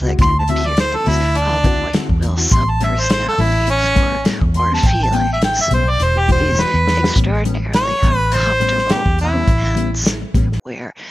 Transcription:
Already playing: fingered electric bass C#2
0.06 clean electric guitar G#3 D4 F#4
0.19 fingered electric bass D2, clean electric guitar D3 C4 E4 F#4, harmonica C6, kick, closed hi-hat
0.36 harmonica A5, muted clean electric guitar stroke
0.48 clean electric guitar D3 C4 E4 F#4, harmonica E5, closed hi-hat
0.64 harmonica D5, muted clean electric guitar stroke
0.77 harmonica C5, snare, closed hi-hat
0.94 harmonica A4, muted clean electric guitar stroke
1.06 fingered electric bass D2, clean electric guitar D3 C4 E4 F#4, harmonica E4, open hi-hat
1.23 muted clean electric guitar stroke
1.35 harmonica D4, muted clean electric guitar stroke, closed hi-hat
1.52 muted clean electric guitar stroke
1.63 clean electric guitar D3 C4 E4 F#4, kick, closed hi-hat
1.93 clean electric guitar D3 C4 E4 F#4, snare, closed hi-hat
2.09 fingered electric bass E2, muted clean electric guitar stroke, kick
2.21 muted clean electric guitar stroke, closed hi-hat
2.37 clean electric guitar C4 E4 F#4
2.50 fingered electric bass A1, clean electric guitar A2 G3 B3 C#4, harmonica C6, kick, closed hi-hat
2.66 harmonica A5, muted clean electric guitar stroke
2.80 clean electric guitar A2 G3 B3 C#4, closed hi-hat
2.84 harmonica E5
2.96 harmonica C5, muted clean electric guitar stroke
3.10 harmonica C5, snare, closed hi-hat
3.25 harmonica A4, muted clean electric guitar stroke
3.38 fingered electric bass A1, clean electric guitar A2 G3 B3 C#4, harmonica E4, open hi-hat
3.53 muted clean electric guitar stroke
3.66 muted clean electric guitar stroke, closed hi-hat
3.70 harmonica C#4
3.83 muted clean electric guitar stroke
3.95 clean electric guitar A2 G3 B3 C#4, kick, closed hi-hat
4.24 clean electric guitar A2 G3 B3 C#4, snare, closed hi-hat
4.41 fingered electric bass E2, muted clean electric guitar stroke, kick
4.54 harmonica C6, muted clean electric guitar stroke, closed hi-hat
4.70 clean electric guitar G3 B3 C#4
4.74 harmonica A5
4.83 fingered electric bass A1, kick, closed hi-hat
4.87 harmonica G5
5.00 harmonica A5, muted clean electric guitar stroke
5.11 clean electric guitar A2 G3 B3 C#4, closed hi-hat
5.16 harmonica G5
5.28 muted clean electric guitar stroke
5.33 harmonica E5
5.42 harmonica G5, snare, closed hi-hat
5.58 harmonica E5, muted clean electric guitar stroke
5.69 fingered electric bass B1, clean electric guitar A2 G3 B3 C#4, closed hi-hat
5.74 harmonica C5
5.86 harmonica D5, muted clean electric guitar stroke
5.99 fingered electric bass E1, muted clean electric guitar stroke, closed hi-hat
6.03 harmonica C5
6.15 harmonica G4, muted clean electric guitar stroke
6.28 clean electric guitar E3 G#3 D4 F#4, harmonica C5, kick, closed hi-hat
6.56 clean electric guitar E3 G#3 D4 F#4, snare
6.61 harmonica B4
6.73 fingered electric bass E2, muted clean electric guitar stroke
6.86 muted clean electric guitar stroke, snare
7.03 clean electric guitar G#3 D4 F#4, snare
7.15 fingered electric bass A1, clean electric guitar A2 G3 B3 C#4, kick, closed hi-hat
7.32 muted clean electric guitar stroke
7.45 clean electric guitar A2 G3 B3 C#4, closed hi-hat
7.60 muted clean electric guitar stroke
7.73 harmonica C#5, snare, closed hi-hat
7.90 muted clean electric guitar stroke
8.02 fingered electric bass A1, clean electric guitar A2 G3 B3 C#4, kick, closed hi-hat
8.17 harmonica B4, muted clean electric guitar stroke
8.32 harmonica C5, muted clean electric guitar stroke, closed hi-hat
8.47 muted clean electric guitar stroke
8.60 clean electric guitar A2 G3 B3 C#4, closed hi-hat
8.78 snare
8.89 clean electric guitar A2 G3 B3 C#4, harmonica G4, snare, closed hi-hat
9.05 fingered electric bass E2, muted clean electric guitar stroke, kick
9.18 harmonica E4, muted clean electric guitar stroke, closed hi-hat
9.34 clean electric guitar G3 B3 C#4
9.48 fingered electric bass A1, kick, closed hi-hat
9.62 muted clean electric guitar stroke
9.75 clean electric guitar A2 G3 B3 C#4, closed hi-hat
9.92 muted clean electric guitar stroke
10.05 snare, closed hi-hat
10.21 muted clean electric guitar stroke
10.34 fingered electric bass A1, clean electric guitar A2 G3 B3 C#4, kick, closed hi-hat
10.50 muted clean electric guitar stroke, snare

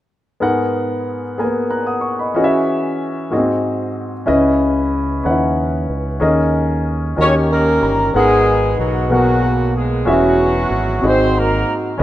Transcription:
0.40 grand piano G#2 B3 G#4 A#4 F#5
1.38 grand piano A#3 G#4 A#4 G#5
1.44 grand piano B3
1.70 grand piano A#5 F#6
1.87 grand piano F#5 D#6
2.01 grand piano C#6
2.19 grand piano D#5 B5
2.35 grand piano E3 C#4 F#4 G#4 D#5
2.44 grand piano E5
3.30 grand piano G#2 A#3 F#4 G#4 D#5
3.37 grand piano C4
4.26 fingered electric bass C#2, grand piano C#3 C#4 E4 B4 D#5
5.23 fingered electric bass D#2, grand piano C#4 D#4 B4 F#5
5.31 grand piano E4
5.89 fingered electric bass C#2
6.20 fingered electric bass D#2, grand piano D#3 C#4 G#4 A#4 D#5
7.16 fingered electric bass D#2, grand piano D#3 C#4 F#4 A#4 D#5
7.21 horn section C#4 G4 A#4 C#5, grand piano G4
7.51 horn section A#3 C#4 G4 A#4, grand piano D#5
7.82 fingered electric bass G1, grand piano A#5
8.14 fingered electric bass G#1, grand piano G#2 B3 G#4 A#4 F#5, horn section G#3 B3 D#4 G#4
8.79 fingered electric bass B1, horn section F#3 F#4
9.10 grand piano B2 G#4 A#4 F#5, horn section F#3 A#3 B3 F#4
9.77 horn section G#3 G#4
10.05 fingered electric bass E1, grand piano E3 C#4 F#4 G#4 E5, horn section C#4
10.09 horn section F#3 B3 F#4
10.71 fingered electric bass G#1
11.01 fingered electric bass G#1, grand piano G#2 C4 F#4 G#4 D#5, horn section D#4 F#4
11.06 horn section C4 C5
11.39 horn section A#3 A#4
11.98 grand piano C#3 C#4 D#4 B4

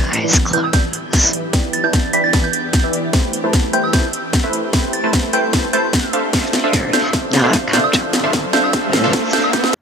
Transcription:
Already playing: sub bass E1, supersaw synth E3 E4 B4 D5 G5, ambient pad E3 B3 D4 G4
0.13 closed hi-hat
0.24 supersaw synth E3 E4 B4 D5 A5
0.33 kick, snare, closed hi-hat
0.53 supersaw synth E3 E4 B4 D5 G5, synth bell G6, closed hi-hat
0.64 synth bell E6
0.73 supersaw synth E3 E4 B4 D5 A5, synth bell G6, kick, snare, closed hi-hat
0.93 sub bass G1, closed hi-hat
1.13 sub bass B1, kick, snare, closed hi-hat
1.24 supersaw synth E3 E4 B4 D5 E5
1.33 closed hi-hat
1.53 supersaw synth E3 E4 B4 D5 G5, kick, snare, closed hi-hat
1.73 synth bell A6, closed hi-hat
1.84 sub bass G1, supersaw synth E3 E4 B4 D5 A5, synth bell G6
1.93 kick, snare, closed hi-hat
2.13 supersaw synth E3 E4 B4 D5 G5, synth bell B6, closed hi-hat
2.24 synth bell A6
2.33 supersaw synth E3 E4 B4 D5 A5, kick, snare, closed hi-hat
2.44 synth bell G6
2.53 sub bass E2, closed hi-hat
2.73 sub bass E1, kick, snare, closed hi-hat
2.84 supersaw synth E3 E4 B4 D5 E5
2.93 closed hi-hat
3.13 sub bass A1, supersaw synth A3 E4 B4 C5 G5, ambient pad A3 C4, kick, snare, closed hi-hat
3.33 closed hi-hat
3.44 sub bass C2, supersaw synth A3 E4 B4 C5 A5
3.53 kick, snare, closed hi-hat
3.73 supersaw synth A3 E4 B4 C5 G5, synth bell G6, closed hi-hat
3.84 synth bell E6
3.93 sub bass E1, supersaw synth A3 E4 B4 C5 A5, synth bell G6, kick, snare, closed hi-hat
4.13 sub bass A1, closed hi-hat
4.33 kick, snare, closed hi-hat
4.44 supersaw synth A3 E4 B4 C5 E5
4.53 closed hi-hat
4.73 supersaw synth A3 E4 B4 C5 G5, kick, snare, closed hi-hat
4.93 synth bell A6, closed hi-hat
5.04 sub bass C2, supersaw synth A3 E4 B4 C5 A5
5.13 kick, snare, closed hi-hat
5.33 supersaw synth A3 E4 B4 C5 G5, synth bell G6, closed hi-hat
5.53 supersaw synth A3 E4 B4 C5 A5, kick, snare, closed hi-hat
5.73 sub bass D2, supersaw synth A3 E4 B4 C5 A5, synth bell G6, closed hi-hat
5.93 kick, snare, closed hi-hat
6.13 ambient pad D3 E4 F4, supersaw synth D4 A4 C5 E5 F5, closed hi-hat
6.33 sub bass D2, supersaw synth D4 A4 C5 E5 F5, kick, snare, closed hi-hat, riser
6.53 snare, closed hi-hat
6.64 supersaw synth D4 A4 C5 E5 F5
6.73 kick, snare, closed hi-hat
6.93 supersaw synth D4 A4 C5 E5 F5, synth bell G6, snare, closed hi-hat
7.04 synth bell E6
7.13 supersaw synth D4 A4 C5 E5 F5, kick, snare, closed hi-hat
7.33 sub bass F2, snare, closed hi-hat
7.44 supersaw synth D4 A4 C5 E5 F5
7.53 sub bass A1, kick, snare, closed hi-hat
7.73 supersaw synth D4 A4 C5 E5 F5, synth bell G6, snare, closed hi-hat
7.84 synth bell E6
7.93 supersaw synth D4 A4 C5 E5 F5, kick, snare, closed hi-hat
8.13 snare, closed hi-hat
8.24 sub bass F2, supersaw synth D4 A4 C5 E5 F5
8.33 kick, snare, closed hi-hat
8.53 supersaw synth D4 A4 C5 E5 F5, synth bell G6, snare, closed hi-hat
8.64 synth bell E6
8.73 supersaw synth D4 A4 C5 E5 F5, kick, snare, closed hi-hat
8.93 sub bass D1, snare, closed hi-hat
9.04 supersaw synth D4 A4 C5 E5 F5
9.13 sub bass D2, kick, snare, closed hi-hat
9.33 supersaw synth D4 A4 C5 E5 F5, synth bell G6, snare, closed hi-hat
9.44 synth bell E6
9.53 sub bass C2, supersaw synth D4 A4 C5 E5, synth bell G6, kick, snare, closed hi-hat
9.64 synth bell E6, snare

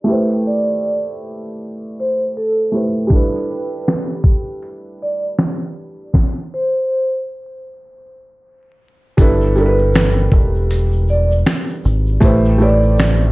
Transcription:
0.04 felt piano A3 E4
0.08 felt piano G4 B4
0.12 felt piano C5
0.47 vibraphone D5
2.00 vibraphone C5
2.37 vibraphone A4
2.72 felt piano A3 E4 G4 B4 C5
3.07 felt piano G3 D4 E4, kick, closed hi-hat
3.13 felt piano A4 B4
3.51 vibraphone B4
3.88 finger snap, snare, closed hi-hat
4.24 kick
4.62 closed hi-hat
5.02 vibraphone D5
5.39 finger snap, snare, closed hi-hat
6.14 kick, snare
6.54 vibraphone C5
9.17 fingered electric bass G1, felt piano G3 D4 E4 A4, kick, closed hi-hat, shaker
9.21 felt piano B4
9.41 shaker
9.55 felt piano G3 D4, shaker
9.58 felt piano E4 A4 A#4, vibraphone B4, shaker
9.66 felt piano B4
9.78 shaker
9.94 closed hi-hat, shaker
9.95 finger snap, snare, shaker
10.16 shaker
10.31 fingered electric bass E1, kick, shaker
10.55 shaker
10.70 closed hi-hat, shaker
10.93 shaker
11.08 vibraphone D5, shaker
11.30 shaker
11.46 finger snap, snare, closed hi-hat, shaker
11.69 shaker
11.84 fingered electric bass G#1, shaker
11.86 shaker
12.06 shaker
12.20 fingered electric bass A1, felt piano A3 E4 G4 B4, kick, closed hi-hat, shaker
12.25 felt piano C5
12.44 shaker
12.58 felt piano A3 E4 G4, shaker
12.61 felt piano B4 C#5, vibraphone D5, shaker
12.69 felt piano D5
12.83 shaker
12.97 closed hi-hat, shaker
12.99 finger snap, snare, shaker
13.20 shaker

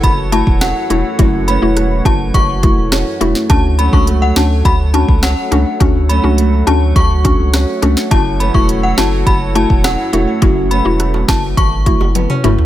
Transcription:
Already playing: nylon-string guitar F#2 E3 A3 C#4, analog synth pad E4 F#4 A4 C#5 F#5
0.03 sub bass F#1, synth bell B5, kick, closed hi-hat, high bongo
0.32 synth pluck A3 E4 F#4, synth bell A5, closed hi-hat
0.47 sub bass E1, kick
0.61 nylon-string guitar C#4, synth bell F#5, cross-stick, snare, closed hi-hat, high bongo
0.90 sub bass E1, synth pluck A3 E4 F#4, nylon-string guitar A3, closed hi-hat, low bongo
1.19 sub bass F#1, nylon-string guitar F#2, synth pluck A3 E4 F#4, kick, closed hi-hat, high bongo
1.48 nylon-string guitar E3 A3 C#4, synth bell B5, closed hi-hat
1.62 sub bass E1, synth pluck A3 E4 F#4
1.77 nylon-string guitar A3, cross-stick, closed hi-hat
2.05 sub bass F#1, synth pluck A3 E4 F#4, synth bell A5, kick, closed hi-hat, high bongo
2.34 sub bass F#1, synth bell C#6, kick, closed hi-hat, high bongo
2.63 synth pluck A3 E4 F#4, kick, closed hi-hat
2.78 sub bass E1
2.92 nylon-string guitar C#4, cross-stick, snare, closed hi-hat, high bongo
3.21 sub bass E1, synth pluck A3 E4 F#4, nylon-string guitar A3, closed hi-hat, low bongo
3.35 snare
3.50 sub bass D2, analog synth pad A3 A4 F#5, synth pluck C#4 D4 F#4, synth bell A5, kick, closed hi-hat, high bongo
3.79 nylon-string guitar F#3 A3 C#4, synth bell B5, closed hi-hat
3.93 sub bass C#2, synth pluck C#4 D4 F#4, synth bell C#6, kick
4.07 nylon-string guitar A3, closed hi-hat
4.22 synth bell F#5
4.36 sub bass D2, synth pluck C#4 D4 F#4, synth bell A5, snare, closed hi-hat, high bongo
4.65 sub bass D2, synth bell B5, kick, closed hi-hat, high bongo
4.94 synth pluck C#4 D4 F#4, synth bell A5, closed hi-hat
5.08 sub bass C#2, kick
5.23 nylon-string guitar C#4, synth bell F#5, cross-stick, snare, closed hi-hat, high bongo
5.51 sub bass C#2, nylon-string guitar A3, synth pluck C#4 D4 F#4, closed hi-hat, low bongo
5.80 sub bass D2, synth pluck C#4 D4 F#4, kick, closed hi-hat, high bongo
6.09 nylon-string guitar F#3 A3 C#4, synth bell B5, closed hi-hat
6.23 sub bass C#2, synth pluck C#4 D4 F#4
6.38 nylon-string guitar A3, closed hi-hat
6.67 sub bass D2, synth pluck C#4 D4 F#4, synth bell A5, closed hi-hat, high bongo
6.96 sub bass D2, synth bell C#6, kick, closed hi-hat, high bongo
7.24 synth pluck C#4 D4 F#4, kick, closed hi-hat
7.39 sub bass C#2
7.54 nylon-string guitar C#4, cross-stick, snare, closed hi-hat, high bongo
7.82 sub bass C#2, nylon-string guitar A3, synth pluck C#4 D4 F#4, closed hi-hat, low bongo
7.97 snare
8.11 sub bass F#1, nylon-string guitar F#2, synth pluck A3 E4 F#4, analog synth pad E4 F#4 A4 C#5 F#5, synth bell A5, kick, closed hi-hat, high bongo
8.40 nylon-string guitar E3 A3 C#4, synth bell B5, closed hi-hat
8.54 sub bass E1, synth pluck A3 E4 F#4, synth bell C#6, kick
8.69 nylon-string guitar A3, closed hi-hat
8.83 synth bell F#5
8.97 sub bass F#1, synth pluck A3 E4 F#4, synth bell A5, snare, closed hi-hat, high bongo
9.26 sub bass F#1, synth bell B5, kick, closed hi-hat, high bongo
9.55 synth pluck A3 E4 F#4, synth bell A5, closed hi-hat
9.70 sub bass E1, kick
9.84 nylon-string guitar C#4, synth bell F#5, cross-stick, snare, closed hi-hat, high bongo
10.13 sub bass E1, synth pluck A3 E4 F#4, nylon-string guitar A3, closed hi-hat, low bongo
10.42 sub bass F#1, nylon-string guitar F#2, synth pluck A3 E4 F#4, kick, closed hi-hat, high bongo
10.71 nylon-string guitar E3 A3 C#4, synth bell B5, closed hi-hat
10.85 sub bass E1, synth pluck A3 E4 F#4
11.00 nylon-string guitar A3, cross-stick, closed hi-hat
11.14 high bongo
11.28 sub bass F#1, synth pluck A3 E4 F#4, synth bell A5, kick, snare, closed hi-hat, high bongo
11.57 sub bass G#1, synth bell C#6, kick, closed hi-hat, high bongo
11.86 synth pluck A3 E4 F#4, kick, closed hi-hat
12.01 sub bass F#1, high bongo
12.15 nylon-string guitar B3, closed hi-hat, high tom, high bongo
12.30 nylon-string guitar C#4, mid tom, high bongo
12.44 sub bass F#1, synth pluck A3 E4 F#4, nylon-string guitar A3, closed hi-hat, mid tom, low bongo
12.58 floor tom

